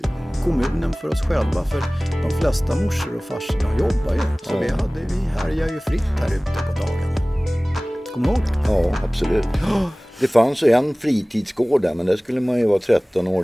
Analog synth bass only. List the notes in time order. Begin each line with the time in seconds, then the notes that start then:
0.04 E1
0.34 E1
0.82 E1
1.23 D2
1.52 G1
3.60 D2
3.90 G1
4.09 D2
4.68 E1
4.79 E1
5.09 E1
5.57 E1
5.98 D2
6.28 G1
8.35 D2
8.76 C#2
8.95 E1
9.54 E1